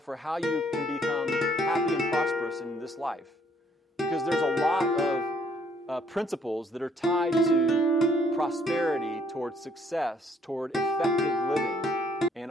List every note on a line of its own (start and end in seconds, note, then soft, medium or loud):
0.43 0.79 A#4 medium
0.73 1.08 A4 medium
1.02 1.32 A#4 medium
1.28 1.38 A4 medium
1.32 1.47 A#4 medium
1.41 1.99 A4 medium
1.59 1.88 G4 medium
1.75 3.10 F4 medium
1.88 3.14 G4 medium
1.99 2.19 A4 medium
2.13 3.25 A#4 medium
3.99 4.57 G4 medium
4.32 5.44 A#4 medium
4.57 4.98 G4 medium
4.80 6.15 F4 medium
4.98 6.30 G4 medium
7.04 7.36 F4 medium
7.32 7.43 E4 medium
7.37 7.52 F4 medium
7.46 8.07 E4 medium
7.68 9.18 D4 medium
8.01 9.36 F4 medium
8.67 9.92 G4 medium
10.75 11.18 G4 medium
11.04 12.21 F4 medium
11.18 11.83 G4 medium
11.56 12.29 A4 medium
11.84 12.29 G4 medium
12.21 12.29 F4 medium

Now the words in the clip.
for how you can become happy and prosperous in this life. Because there's a lot of uh, principles that are tied to prosperity, toward success, toward effective living, and